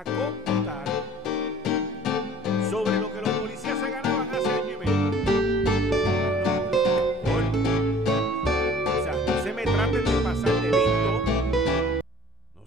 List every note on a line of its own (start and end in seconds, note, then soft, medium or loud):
0.06 0.27 A2 soft
0.06 0.27 D#3 soft
0.06 0.27 G3 medium
0.06 0.27 C4 soft
0.06 0.27 G4 medium
0.06 0.27 A4 medium
0.46 0.57 A2 medium
0.46 0.57 D#3 medium
0.46 0.57 G3 medium
0.46 0.57 C4 medium
0.46 0.57 G4 medium
0.46 0.57 A4 medium
0.86 0.97 D3 medium
0.86 0.97 A3 medium
0.86 0.97 C4 medium
0.86 0.97 F#4 medium
0.86 0.97 A4 medium
1.25 1.46 D#3 medium
1.25 1.46 A#3 soft
1.25 1.47 C#4 medium
1.25 1.47 G4 medium
1.25 1.47 A#4 medium
1.65 1.76 D#3 medium
1.65 1.76 A#3 medium
1.65 1.76 C#4 medium
1.65 1.76 G4 medium
1.65 1.77 A#4 medium
2.05 2.16 D3 medium
2.05 2.16 A3 medium
2.05 2.16 C4 medium
2.05 2.16 F#4 medium
2.05 2.17 A4 medium
2.44 2.66 A2 soft
2.44 2.66 D#3 medium
2.44 2.66 G3 medium
2.44 2.66 C4 medium
2.44 2.66 G4 medium
2.44 2.67 A4 medium
2.85 2.96 A2 medium
2.85 2.96 D#3 medium
2.85 2.96 G3 medium
2.85 2.97 C4 medium
2.85 2.97 G4 medium
2.85 2.97 A4 medium
3.25 3.36 D3 medium
3.25 3.36 A3 medium
3.25 3.36 C4 medium
3.25 3.37 F#4 medium
3.25 3.37 A4 medium
3.64 3.86 D#3 medium
3.64 3.86 A#3 soft
3.64 3.86 C#4 medium
3.64 3.86 G4 medium
3.64 3.86 A#4 medium
4.04 4.15 D#3 medium
4.04 4.16 A#3 medium
4.04 4.16 C#4 medium
4.04 4.16 G4 medium
4.04 4.16 A#4 medium
4.31 4.67 F#4 medium
4.31 4.69 C5 medium
4.44 4.56 D3 medium
4.44 4.56 A3 medium
4.44 4.56 C4 medium
4.44 4.56 F#4 medium
4.44 4.56 A4 medium
4.84 5.16 G1 medium
4.84 5.07 D3 medium
4.84 5.07 G3 medium
4.84 5.07 A#3 medium
4.84 4.96 D4 medium
4.84 5.07 D4 medium
4.84 5.07 A4 medium
4.84 4.94 A#4 medium
5.12 5.25 A4 medium
5.23 5.58 A1 medium
5.23 5.36 D3 medium
5.23 5.37 G3 medium
5.23 5.62 A#3 medium
5.23 5.37 A#3 medium
5.23 5.37 D4 medium
5.23 5.37 A4 medium
5.28 5.67 G4 medium
5.63 5.98 G1 medium
5.63 5.76 D3 medium
5.63 5.77 G3 medium
5.63 5.77 A#3 medium
5.63 5.88 D4 medium
5.63 5.77 D4 medium
5.63 5.77 A4 medium
5.67 5.92 A4 medium
5.89 6.66 F#4 medium
5.89 6.67 D5 medium
6.03 7.00 F#1 medium
6.03 6.26 C3 medium
6.03 6.26 F#3 medium
6.03 6.26 A3 medium
6.03 6.27 D4 medium
6.03 6.27 F#4 medium
6.44 6.56 C3 medium
6.44 6.56 F#3 medium
6.44 6.56 A3 medium
6.44 6.56 D4 medium
6.44 6.57 F#4 medium
6.70 7.07 F#4 medium
6.70 7.09 C5 medium
6.85 6.96 C3 medium
6.85 6.96 F#3 medium
6.85 6.96 A3 medium
6.85 6.96 D4 medium
6.85 6.96 F#4 medium
7.24 8.20 A1 medium
7.24 7.47 C#3 medium
7.24 7.47 E3 medium
7.24 7.47 A3 medium
7.24 7.47 C#4 medium
7.24 7.37 E4 medium
7.24 7.47 G4 medium
7.24 7.34 B4 medium
7.50 7.87 C#4 medium
7.50 7.89 A4 medium
7.64 7.76 C#3 medium
7.64 7.76 E3 medium
7.64 7.76 A3 medium
7.64 7.76 C#4 medium
7.64 7.76 G4 medium
8.05 8.17 C#3 medium
8.05 8.17 E3 medium
8.05 8.17 A3 medium
8.05 8.17 C#4 medium
8.05 8.42 E4 medium
8.05 8.17 G4 medium
8.05 8.44 C#5 medium
8.43 9.40 D2 medium
8.43 8.67 D3 medium
8.43 8.67 A3 medium
8.43 8.67 C4 medium
8.43 9.07 F#4 medium
8.43 8.67 F#4 medium
8.43 8.67 A4 medium
8.43 9.12 D5 medium
8.86 8.97 D3 medium
8.86 8.97 A3 medium
8.86 8.97 C4 medium
8.86 8.97 F#4 medium
8.86 8.98 A4 medium
9.10 9.48 F#4 medium
9.10 9.49 C5 medium
9.27 9.38 D3 medium
9.27 9.38 A3 medium
9.27 9.38 C4 medium
9.27 9.38 F#4 medium
9.27 9.38 A4 medium
9.64 9.97 G1 medium
9.64 9.88 D3 medium
9.64 9.88 F3 medium
9.64 9.88 A#3 medium
9.64 9.88 D4 medium
9.64 9.88 G4 medium
9.64 9.92 A#4 medium
9.90 10.04 C4 medium
9.90 10.07 A4 medium
10.04 10.39 C2 medium
10.04 10.17 D3 medium
10.04 10.17 F3 medium
10.04 10.45 A#3 medium
10.04 10.17 A#3 medium
10.04 10.17 D4 medium
10.04 10.46 G4 medium
10.04 10.18 G4 medium
10.45 10.79 A#1 medium
10.45 10.57 D3 medium
10.45 10.57 F3 medium
10.45 10.58 A#3 medium
10.45 10.69 D4 medium
10.45 10.58 D4 medium
10.45 10.58 G4 medium
10.45 10.72 A4 medium
10.71 11.48 E4 medium
10.71 11.53 C#5 loud
10.85 11.17 A1 medium
10.85 11.08 C#3 medium
10.85 11.08 E3 medium
10.85 11.08 A3 medium
10.85 11.08 C#4 medium
10.85 11.08 G4 medium
11.24 11.59 B1 medium
11.24 11.38 C#3 medium
11.24 11.38 E3 medium
11.24 11.38 A3 medium
11.24 11.38 C#4 medium
11.24 11.38 G4 medium
11.51 12.01 E4 medium
11.51 12.01 B4 medium
11.65 12.00 C#2 medium
11.65 11.78 C#3 medium
11.65 11.78 E3 medium
11.65 11.78 A3 medium
11.65 11.78 C#4 medium
11.65 11.78 G4 medium